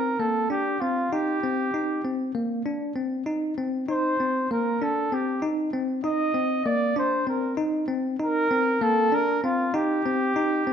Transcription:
0.00 0.16 C4 medium
0.00 0.21 A#4 medium
0.19 0.46 A#3 medium
0.19 0.50 A4 medium
0.50 0.77 D4 medium
0.50 0.82 G4 medium
0.80 1.08 C4 medium
0.80 1.14 F4 medium
1.12 1.39 D#4 medium
1.12 2.36 G4 medium
1.43 1.70 C4 medium
1.74 2.00 D#4 medium
2.05 2.31 C4 medium
2.35 2.61 A#3 medium
2.66 2.92 D4 medium
2.95 3.23 C4 medium
3.26 3.53 D#4 medium
3.58 3.85 C4 medium
3.88 4.15 D#4 medium
3.88 4.47 C5 medium
4.20 4.47 C4 medium
4.51 4.78 A#3 medium
4.51 4.84 A#4 medium
4.82 5.08 D4 medium
4.82 5.15 A4 medium
5.12 5.39 C4 medium
5.12 5.44 G4 medium
5.42 5.69 D#4 medium
5.73 6.00 C4 medium
6.04 6.31 D#4 medium
6.04 6.63 D#5 medium
6.34 6.62 C4 medium
6.65 6.93 A#3 medium
6.65 6.95 D5 medium
6.96 7.23 D4 medium
6.96 7.27 C5 medium
7.27 7.54 C4 medium
7.27 7.57 A#4 medium
7.57 7.85 D#4 medium
7.88 8.15 C4 medium
8.20 8.47 D#4 medium
8.20 8.84 A#4 medium
8.51 8.78 C4 medium
8.81 9.08 A#3 medium
8.81 9.16 A4 loud
9.12 9.39 D4 medium
9.12 9.43 A#4 loud
9.44 9.71 C4 medium
9.44 9.76 F4 medium
9.74 10.01 D#4 medium
9.74 10.73 G4 medium
10.06 10.32 C4 medium
10.36 10.63 D#4 medium
10.67 10.73 C4 medium

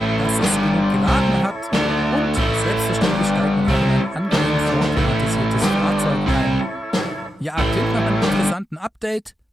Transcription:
0.00 0.39 A1 medium
0.00 0.42 A2 loud
0.00 0.43 E3 medium
0.00 0.42 A3 loud
0.00 0.41 E4 medium
0.00 0.41 A4 medium
0.00 0.41 C#5 medium
0.39 1.03 G1 medium
0.39 1.06 G2 medium
0.39 1.06 D3 medium
0.39 0.92 D4 medium
0.39 0.93 G4 medium
0.39 0.93 D5 medium
0.39 snare loud
0.39 open hi-hat soft
0.43 1.06 G3 loud
1.06 1.37 C2 medium
1.06 1.39 C3 medium
1.06 1.39 G3 medium
1.06 1.39 C4 medium
1.06 1.32 E4 medium
1.06 1.33 A4 medium
1.06 1.33 C#5 medium
1.06 kick loud
1.06 open hi-hat soft
1.38 1.71 E4 medium
1.38 1.70 A4 medium
1.38 1.72 C#5 medium
1.71 2.33 D2 medium
1.71 2.37 D3 medium
1.71 2.37 A3 medium
1.71 2.24 D4 medium
1.71 2.38 D4 loud
1.71 2.24 A4 medium
1.71 2.24 D5 medium
1.71 snare loud
1.71 open hi-hat soft
2.36 2.98 A1 medium
2.36 3.02 A2 medium
2.36 3.02 E3 loud
2.36 3.02 A3 medium
2.36 3.01 E4 medium
2.36 3.02 A4 medium
2.36 3.02 C#5 medium
2.36 kick medium
2.36 open hi-hat soft
3.01 3.63 G1 medium
3.01 3.66 G2 medium
3.01 3.67 D3 medium
3.01 3.67 G3 medium
3.01 3.53 D4 medium
3.01 3.53 G4 medium
3.01 3.53 D5 medium
3.01 snare loud
3.01 open hi-hat soft
3.66 3.97 C2 medium
3.66 3.99 C3 medium
3.66 3.99 G3 medium
3.66 4.00 C4 loud
3.66 3.93 E4 medium
3.66 3.93 A4 medium
3.66 3.93 C#5 medium
3.66 kick loud
3.66 open hi-hat medium
3.96 4.30 E4 medium
3.96 4.28 A4 medium
3.96 4.31 C#5 medium
4.28 4.96 D3 medium
4.28 4.96 A3 medium
4.28 4.82 D4 medium
4.28 4.83 A4 medium
4.28 4.83 D5 medium
4.32 4.93 D2 medium
4.32 4.96 D4 medium
4.32 snare loud
4.32 open hi-hat soft
4.65 snare soft
4.81 snare medium
4.94 5.58 A1 medium
4.94 5.61 A2 medium
4.94 5.61 E3 loud
4.94 5.61 E4 medium
4.94 5.61 A4 medium
4.94 5.61 C#5 medium
4.94 kick loud
4.94 open hi-hat soft
4.98 5.62 A3 loud
5.60 6.23 G1 medium
5.60 6.26 G2 medium
5.60 6.26 D3 medium
5.60 6.26 G3 medium
5.60 6.13 D4 medium
5.60 6.14 G4 medium
5.60 6.14 D5 medium
5.60 snare loud
5.60 open hi-hat soft
6.26 6.57 C2 medium
6.26 6.58 C3 medium
6.26 6.59 G3 medium
6.26 6.59 C4 medium
6.26 6.53 E4 medium
6.26 6.53 A4 medium
6.26 6.54 C#5 medium
6.26 kick loud
6.26 open hi-hat soft
6.59 7.27 E4 medium
6.59 7.27 A4 medium
6.59 7.27 C#5 medium
6.93 snare loud
6.93 open hi-hat soft
7.57 8.18 A1 medium
7.57 8.22 A2 medium
7.57 8.22 E3 medium
7.57 8.22 A3 loud
7.57 8.22 E4 medium
7.57 8.23 A4 medium
7.57 8.22 C#5 medium
7.57 kick medium
7.57 open hi-hat soft
8.21 8.54 G1 medium
8.21 8.54 G2 medium
8.21 8.54 D3 medium
8.21 8.54 G3 medium
8.21 8.54 D4 medium
8.21 8.54 G4 medium
8.21 8.54 D5 medium
8.21 snare loud
8.21 open hi-hat medium

